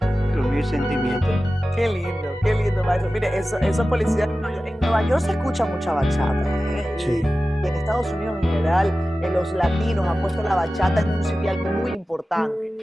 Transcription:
0.01 1.18 G#1 medium
0.01 1.18 G#3 medium
0.01 1.19 B3 soft
0.01 0.31 F#4 medium
0.01 1.19 F#4 medium
0.01 0.31 A#4 medium
0.01 0.32 C#5 medium
0.42 0.72 F#4 medium
0.42 0.72 A#4 medium
0.42 0.72 B4 medium
0.79 1.12 F#4 medium
0.79 1.12 A#4 soft
0.79 1.12 B4 medium
0.79 0.83 F5 medium
0.84 1.22 F#5 loud
1.21 2.38 F#1 medium
1.21 1.47 G#2 medium
1.21 1.46 F#3 medium
1.21 1.46 B3 medium
1.21 1.46 D#4 medium
1.21 1.52 F#4 medium
1.21 1.52 A#4 soft
1.21 1.52 C#5 medium
1.21 1.41 D#5 medium
1.45 1.62 F#5 medium
1.62 1.92 F#4 medium
1.62 1.92 A#4 soft
1.62 1.92 C#5 medium
1.62 1.81 D#5 medium
1.83 2.01 D5 medium
2.03 2.33 F#4 medium
2.03 2.33 A#4 medium
2.03 2.34 B4 medium
2.03 2.21 C#5 medium
2.24 2.41 B4 medium
2.42 3.59 G#1 medium
2.42 2.72 F#4 medium
2.42 2.73 A#4 medium
2.42 2.73 B4 medium
2.42 2.62 C#5 medium
2.65 2.82 B4 medium
2.83 3.13 F#4 medium
2.83 3.01 G#4 medium
2.83 3.13 A#4 soft
2.83 3.13 B4 medium
3.04 3.22 F#4 medium
3.22 3.52 F#4 medium
3.22 3.42 G#4 medium
3.22 3.53 A#4 soft
3.22 3.53 B4 medium
3.45 3.62 F#4 medium
3.61 4.78 D#2 medium
3.61 3.87 G#2 medium
3.61 3.87 F#3 medium
3.61 3.86 B3 medium
3.61 3.86 D#4 medium
3.61 4.02 D#4 loud
3.61 3.93 F#4 soft
3.61 3.93 A#4 soft
3.61 3.93 B4 medium
4.04 4.42 D#4 medium
4.04 4.33 F#4 medium
4.04 4.33 A#4 soft
4.04 4.34 B4 medium
4.43 4.73 F#4 medium
4.43 4.73 A#4 soft
4.43 4.73 B4 medium
4.81 5.99 E2 medium
4.81 5.06 E3 medium
4.81 6.43 G#3 medium
4.81 5.06 B3 medium
4.81 6.44 D4 soft
4.81 5.07 D4 medium
4.81 5.12 F#4 medium
4.81 6.44 F#4 medium
4.81 5.13 G#4 medium
4.81 5.07 G#4 medium
4.81 5.13 D5 medium
5.22 5.53 F#4 medium
5.22 5.53 G#4 medium
5.22 5.53 D5 medium
5.63 5.93 F#4 medium
5.63 5.93 G#4 medium
5.63 5.94 D5 medium
6.02 7.19 C#2 medium
6.02 6.28 E3 medium
6.02 6.27 B3 medium
6.02 6.27 D4 medium
6.02 6.32 F#4 medium
6.02 6.27 G#4 medium
6.02 6.33 G#4 medium
6.02 6.43 G#4 medium
6.02 6.33 D5 medium
6.45 6.80 G#3 soft
6.45 6.80 D4 soft
6.45 6.74 F#4 medium
6.45 6.80 F#4 soft
6.45 6.74 G#4 soft
6.45 7.22 B4 medium
6.45 6.74 D5 medium
6.84 7.13 F#4 medium
6.84 7.13 G#4 soft
6.84 7.14 D5 medium
7.22 8.39 D2 medium
7.22 7.53 F#4 medium
7.22 7.53 G#4 soft
7.22 7.63 G#4 medium
7.22 7.54 D5 medium
7.63 7.93 F#4 medium
7.63 7.93 G#4 soft
7.63 8.04 B4 medium
7.63 7.93 D5 medium
8.03 9.61 E4 loud
8.03 8.33 F#4 medium
8.03 8.33 G#4 medium
8.03 8.34 D5 medium
8.43 9.59 E2 medium
8.43 8.68 E3 medium
8.43 8.68 B3 medium
8.43 8.67 D4 medium
8.43 8.73 F#4 medium
8.43 8.67 G#4 medium
8.43 8.74 G#4 soft
8.43 8.74 B4 medium
8.83 9.13 F#4 medium
8.83 9.14 G#4 soft
8.83 9.14 D5 medium
9.23 9.53 F#4 medium
9.23 9.53 G#4 medium
9.23 9.54 D5 medium
9.62 10.80 D#2 medium
9.62 9.87 D#3 medium
9.62 9.87 G3 medium
9.62 11.95 A#3 medium
9.62 11.64 C#4 medium
9.62 9.88 C#4 medium
9.62 9.93 F#4 medium
9.62 9.88 F#4 medium
9.62 9.93 G4 medium
9.62 9.93 C#5 medium
9.62 10.80 F#5 medium
10.03 10.33 F#4 medium
10.03 10.34 G4 medium
10.03 10.34 C#5 medium
10.43 10.73 F#4 medium
10.43 10.74 G4 medium
10.43 10.74 C#5 medium
10.81 11.95 E2 medium
10.81 11.08 D#3 medium
10.81 11.07 G3 medium
10.81 11.07 C#4 medium
10.81 11.07 F#4 medium
10.81 11.13 F#4 medium
10.81 11.13 G4 medium
10.81 11.14 D#5 medium
10.81 10.86 F#5 medium
10.81 11.03 G5 loud
11.06 11.23 F#5 medium
11.23 11.53 F#4 medium
11.23 11.54 G4 medium
11.23 11.54 C#5 medium
11.23 11.43 D#5 medium
11.45 11.63 C#5 medium
11.64 11.95 G3 soft
11.64 11.95 C#4 soft
11.64 11.95 D#4 soft
11.64 11.93 F#4 medium
11.64 11.94 G4 medium
11.64 11.83 G4 medium
11.64 11.94 C#5 medium
11.86 11.95 F#4 medium

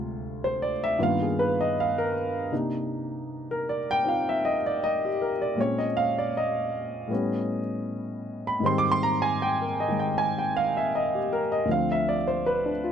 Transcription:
0.00 0.97 D2 medium
0.00 0.98 C3 soft
0.00 1.00 G#3 soft
0.00 0.98 F4 medium
0.44 0.71 C5 medium
0.62 0.80 D5 medium
0.84 0.97 E5 medium
0.98 2.51 G2 medium
0.98 2.52 D#3 medium
0.98 2.51 A#3 medium
0.98 2.52 B3 medium
0.98 2.52 F4 medium
1.03 1.26 F5 medium
1.22 1.48 G#4 medium
1.39 1.57 B4 medium
1.61 1.74 D#5 medium
1.80 2.03 F5 medium
1.98 2.15 A#4 medium
2.52 5.57 C3 soft
2.52 5.57 A#3 soft
2.52 5.58 D4 soft
2.52 4.04 D#4 medium
3.51 3.77 A#4 medium
3.69 3.86 D5 medium
3.91 4.03 G5 loud
4.04 5.57 C4 soft
4.04 5.58 D#4 soft
4.04 5.58 F4 soft
4.09 4.31 F5 medium
4.29 4.54 E5 medium
4.45 4.62 D#5 medium
4.66 4.79 D5 medium
4.84 5.07 D#5 medium
5.05 5.31 G4 medium
5.22 5.39 A#4 medium
5.42 5.55 D5 medium
5.55 7.09 A#2 medium
5.55 7.10 G#3 soft
5.55 7.10 C4 soft
5.60 7.11 C#4 medium
5.60 5.84 C#5 medium
5.78 6.05 D#5 medium
5.97 6.14 F5 loud
6.18 6.32 D5 medium
6.37 7.59 D#5 medium
7.07 8.61 A2 soft
7.07 8.62 G3 soft
7.07 8.63 B3 soft
7.13 8.64 C#4 medium
8.47 8.60 B5 medium
8.60 11.65 G#2 medium
8.60 9.87 D#3 medium
8.60 11.67 G3 medium
8.65 11.68 C4 medium
8.65 8.81 C6 medium
8.78 8.87 D6 loud
8.92 9.15 C6 loud
9.03 9.20 A#5 loud
9.22 9.36 G#5 loud
9.42 9.65 G5 medium
9.62 9.88 A#4 medium
9.80 9.97 D#5 medium
9.88 11.66 D#3 soft
9.88 11.67 G#3 medium
9.99 10.13 G5 medium
10.18 10.41 G#5 medium
10.38 10.64 G5 medium
10.57 10.73 F5 loud
10.77 10.90 E5 medium
10.95 11.18 D#5 medium
11.15 11.40 G4 medium
11.33 11.49 A#4 medium
11.52 11.65 D#5 medium
11.65 12.91 D2 soft
11.65 12.91 D3 soft
11.65 12.91 F3 soft
11.70 12.91 C4 medium
11.70 11.94 F5 medium
11.92 12.17 E5 medium
12.09 12.25 D5 medium
12.28 12.41 C5 medium
12.46 12.69 B4 medium
12.66 12.91 D4 medium
12.84 12.91 F4 medium

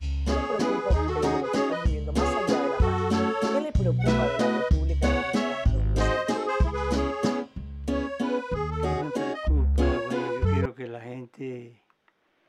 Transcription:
0.00 0.36 C#2 medium
0.26 0.44 B3 medium
0.26 0.44 C#4 medium
0.26 0.44 E4 soft
0.26 0.44 G#4 medium
0.26 0.58 G#4 medium
0.26 0.61 C#5 medium
0.26 snare medium
0.26 ride soft
0.59 0.76 B3 medium
0.59 0.76 C#4 soft
0.59 0.76 E4 soft
0.59 0.89 G#4 medium
0.59 0.77 G#4 medium
0.59 0.92 B4 medium
0.59 snare medium
0.59 ride soft
0.90 1.32 D#2 medium
0.90 1.07 D#4 medium
0.90 1.09 G#4 medium
0.90 kick medium
0.90 ride medium
1.07 1.21 F#4 medium
1.07 1.24 A4 medium
1.07 ride soft
1.22 1.39 C#4 medium
1.22 1.38 D#4 medium
1.22 1.39 D#4 soft
1.22 1.40 F#4 medium
1.22 1.40 G#4 medium
1.22 snare medium
1.22 ride medium
1.41 1.53 G#4 medium
1.41 1.55 B4 medium
1.53 1.70 C#4 medium
1.53 1.70 D#4 soft
1.53 1.71 F#4 medium
1.53 1.70 G#4 medium
1.53 1.71 G#4 medium
1.53 1.72 C#5 medium
1.53 snare medium
1.53 ride soft
1.71 1.85 B4 medium
1.71 1.85 D#5 medium
1.85 2.27 C#2 medium
1.85 kick medium
1.85 ride soft
2.15 2.33 B3 medium
2.15 2.33 C#4 medium
2.15 2.33 F4 soft
2.15 2.34 G#4 medium
2.15 2.48 G#4 medium
2.15 snare medium
2.15 ride soft
2.22 2.52 C#5 loud
2.47 2.65 B3 medium
2.47 2.65 C#4 soft
2.47 2.65 F4 soft
2.47 2.65 G#4 medium
2.47 2.78 G#4 medium
2.47 2.82 B4 medium
2.47 snare medium
2.47 ride soft
2.79 3.21 F#2 medium
2.79 3.10 F#4 medium
2.79 3.11 A4 medium
2.79 kick medium
2.79 ride soft
2.97 ride soft
3.10 3.28 A3 medium
3.10 3.28 C#4 medium
3.10 3.28 E4 medium
3.10 3.28 F#4 medium
3.10 3.57 A4 medium
3.10 3.58 C#5 medium
3.10 snare medium
3.10 ride soft
3.41 3.59 A3 medium
3.41 3.60 C#4 soft
3.41 3.60 E4 medium
3.41 3.60 F#4 medium
3.41 snare medium
3.41 ride soft
3.75 4.17 B1 medium
3.75 kick medium
3.75 ride soft
4.00 4.07 F#5 medium
4.05 4.24 A3 medium
4.05 4.23 B3 medium
4.05 4.24 E4 soft
4.05 4.24 F#4 medium
4.05 4.37 B4 medium
4.05 4.39 E5 medium
4.05 snare medium
4.05 ride soft
4.38 4.56 A3 medium
4.38 4.56 B3 soft
4.38 4.56 E4 medium
4.38 4.56 F#4 medium
4.38 4.69 B4 medium
4.38 4.68 D#5 medium
4.38 snare medium
4.38 ride soft
4.71 5.12 C#2 medium
4.71 kick medium
4.71 ride soft
4.88 ride soft
5.02 5.19 B3 medium
5.02 5.20 C#4 medium
5.02 5.20 E4 soft
5.02 5.20 G#4 medium
5.02 5.32 C#5 medium
5.02 5.35 F#5 medium
5.02 snare medium
5.02 ride soft
5.33 5.51 B3 medium
5.33 5.51 C#4 soft
5.33 5.51 E4 soft
5.33 5.51 G#4 medium
5.33 5.64 C#5 medium
5.33 5.64 E5 medium
5.33 snare medium
5.33 ride soft
5.65 6.06 G#1 medium
5.65 kick medium
5.65 ride soft
5.96 6.13 C4 medium
5.96 6.14 D#4 medium
5.96 6.14 F#4 medium
5.96 6.14 G#4 medium
5.96 6.28 C5 medium
5.96 6.31 D#5 loud
5.96 snare medium
5.96 ride soft
6.28 6.45 C4 medium
6.28 6.45 D#4 medium
6.28 6.46 F#4 soft
6.28 6.35 G#4 medium
6.28 6.45 G#4 medium
6.28 6.37 C5 medium
6.28 snare medium
6.28 ride soft
6.36 6.43 A4 medium
6.46 6.61 G#4 medium
6.46 6.63 C5 loud
6.60 7.02 C#2 medium
6.60 6.70 E4 medium
6.60 kick medium
6.60 ride soft
6.66 6.70 G#4 medium
6.72 6.92 G#4 medium
6.72 6.95 B4 medium
6.77 ride medium
6.91 7.08 B3 medium
6.91 7.08 C#4 soft
6.91 7.09 E4 medium
6.91 7.09 G#4 medium
6.91 snare medium
6.91 ride medium
6.95 7.39 G#4 medium
6.95 7.40 C#5 medium
7.23 7.40 B3 medium
7.23 7.41 C#4 soft
7.23 7.41 E4 soft
7.23 7.41 G#4 medium
7.23 snare medium
7.23 ride soft
7.56 7.98 C#2 medium
7.88 8.05 B3 medium
7.88 8.05 C#4 medium
7.88 8.05 E4 soft
7.88 8.05 G#4 medium
7.92 8.23 C#5 medium
8.19 8.37 B3 medium
8.19 8.37 C#4 soft
8.19 8.37 E4 soft
8.19 8.37 G#4 medium
8.19 8.54 B4 medium
8.51 8.93 D#2 medium
8.51 8.70 G#4 medium
8.71 8.85 A4 medium
8.83 9.00 C#4 medium
8.83 9.00 D#4 soft
8.83 9.00 F#4 medium
8.83 9.01 G#4 medium
8.83 9.00 G#4 medium
9.01 9.16 B4 medium
9.15 9.32 C#4 medium
9.15 9.32 D#4 soft
9.15 9.32 F#4 soft
9.15 9.32 G#4 medium
9.15 9.33 C#5 medium
9.34 9.47 D#5 medium
9.47 9.88 C#2 medium
9.78 9.95 B3 medium
9.78 9.95 C#4 medium
9.78 9.95 F4 medium
9.78 9.95 G#4 medium
9.78 10.12 C#5 medium
10.10 10.27 B3 medium
10.10 10.27 C#4 soft
10.10 10.27 F4 medium
10.10 10.27 G#4 medium
10.10 10.44 B4 medium
10.42 10.65 F#2 medium
10.42 10.61 A4 medium
10.62 10.65 B4 medium

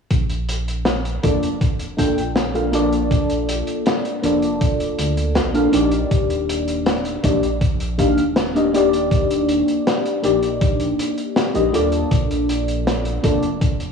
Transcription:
0.11 1.18 A#1 loud
0.11 kick loud
0.11 closed hi-hat medium
0.30 closed hi-hat medium
0.49 closed hi-hat medium
0.68 closed hi-hat medium
0.85 snare loud
0.85 closed hi-hat medium
1.05 closed hi-hat medium
1.23 2.19 F1 loud
1.23 1.48 A#3 medium
1.23 1.48 D4 medium
1.23 1.48 F4 medium
1.23 1.49 A4 medium
1.23 1.49 D5 medium
1.23 kick loud
1.23 closed hi-hat loud
1.43 closed hi-hat medium
1.61 kick loud
1.61 closed hi-hat medium
1.79 closed hi-hat medium
1.97 2.23 A#3 medium
1.97 2.23 D4 medium
1.97 2.23 F4 medium
1.97 2.23 A4 medium
1.97 2.23 G5 medium
1.97 kick medium
1.97 closed hi-hat loud
2.17 3.62 A#1 loud
2.17 closed hi-hat soft
2.36 snare loud
2.36 closed hi-hat medium
2.54 2.69 A#3 medium
2.54 2.69 D4 medium
2.54 2.69 F4 medium
2.54 2.69 A4 medium
2.54 2.70 F5 medium
2.54 closed hi-hat medium
2.72 4.18 A#3 medium
2.72 4.19 D4 medium
2.72 4.19 F4 medium
2.72 4.19 A4 medium
2.72 4.20 D5 loud
2.72 closed hi-hat medium
2.92 closed hi-hat medium
3.11 kick loud
3.11 closed hi-hat medium
3.30 closed hi-hat medium
3.49 closed hi-hat loud
3.67 closed hi-hat medium
3.86 snare loud
3.86 closed hi-hat medium
4.05 closed hi-hat medium
4.22 4.93 F1 loud
4.22 5.50 A#3 medium
4.22 5.50 D4 medium
4.22 5.50 F4 medium
4.22 5.51 A4 medium
4.22 5.51 D5 medium
4.22 closed hi-hat loud
4.42 closed hi-hat medium
4.61 kick loud
4.61 closed hi-hat medium
4.80 closed hi-hat medium
4.99 5.38 D2 medium
4.99 closed hi-hat loud
5.17 closed hi-hat medium
5.35 5.67 A#1 medium
5.35 snare loud
5.35 closed hi-hat medium
5.54 5.70 A#3 medium
5.54 5.70 D4 medium
5.54 5.70 F4 medium
5.54 5.71 A4 medium
5.54 5.71 F5 medium
5.54 closed hi-hat medium
5.72 6.04 A#1 loud
5.72 7.18 A#3 medium
5.72 7.19 D4 medium
5.72 7.19 D#4 medium
5.72 7.19 G4 medium
5.72 7.20 D5 medium
5.72 closed hi-hat loud
5.92 closed hi-hat medium
6.11 7.18 D#1 loud
6.11 kick loud
6.11 closed hi-hat medium
6.30 closed hi-hat medium
6.49 closed hi-hat medium
6.68 closed hi-hat medium
6.86 snare loud
6.86 closed hi-hat medium
7.05 closed hi-hat medium
7.23 8.19 A#1 loud
7.23 7.48 A#3 medium
7.23 7.49 D4 medium
7.23 7.49 D#4 medium
7.23 7.49 G4 medium
7.23 7.49 D5 medium
7.23 kick loud
7.23 closed hi-hat loud
7.43 closed hi-hat medium
7.61 kick loud
7.61 closed hi-hat medium
7.80 closed hi-hat medium
7.98 8.23 A#3 medium
7.98 8.23 D4 medium
7.98 8.23 D#4 medium
7.98 8.23 G4 medium
7.98 8.24 F5 medium
7.98 kick medium
7.98 closed hi-hat loud
8.18 9.62 D#1 loud
8.18 closed hi-hat medium
8.36 snare loud
8.36 closed hi-hat medium
8.55 8.69 A#3 medium
8.55 8.69 D4 medium
8.55 8.70 D#4 medium
8.55 8.70 G4 medium
8.55 8.70 D#5 medium
8.55 closed hi-hat medium
8.73 10.19 A#3 medium
8.73 10.19 D4 medium
8.73 10.20 D#4 medium
8.73 10.20 G4 medium
8.73 10.20 D5 loud
8.73 closed hi-hat loud
8.93 closed hi-hat medium
9.11 kick loud
9.11 closed hi-hat medium
9.30 closed hi-hat medium
9.49 closed hi-hat medium
9.68 closed hi-hat soft
9.87 snare loud
9.87 closed hi-hat medium
10.06 closed hi-hat medium
10.22 10.93 A#1 loud
10.22 11.50 A#3 medium
10.22 11.50 D4 medium
10.22 11.50 D#4 medium
10.22 11.51 G4 medium
10.22 11.51 D5 medium
10.22 closed hi-hat medium
10.43 closed hi-hat medium
10.61 kick loud
10.61 closed hi-hat medium
10.80 closed hi-hat medium
10.99 closed hi-hat medium
11.18 closed hi-hat soft
11.36 snare loud
11.36 closed hi-hat medium
11.54 11.70 A#1 medium
11.54 11.70 A#3 medium
11.54 11.70 D4 medium
11.54 11.71 D#4 medium
11.54 11.71 G4 medium
11.54 11.71 D#5 medium
11.54 closed hi-hat medium
11.72 12.04 D#1 medium
11.72 13.19 A#3 medium
11.72 13.19 D4 medium
11.72 13.19 F4 medium
11.72 13.20 A4 medium
11.72 13.20 D5 medium
11.72 closed hi-hat medium
11.92 closed hi-hat medium
12.11 13.18 A#1 loud
12.11 kick loud
12.11 closed hi-hat medium
12.31 closed hi-hat medium
12.49 closed hi-hat medium
12.68 closed hi-hat medium
12.87 snare loud
12.87 closed hi-hat medium
13.05 closed hi-hat medium
13.23 13.91 F1 loud
13.23 13.48 A#3 medium
13.23 13.48 D4 medium
13.23 13.48 F4 medium
13.23 13.49 A4 medium
13.23 13.49 D5 medium
13.23 kick loud
13.23 closed hi-hat loud
13.43 closed hi-hat soft
13.61 kick loud
13.61 closed hi-hat medium
13.80 closed hi-hat medium

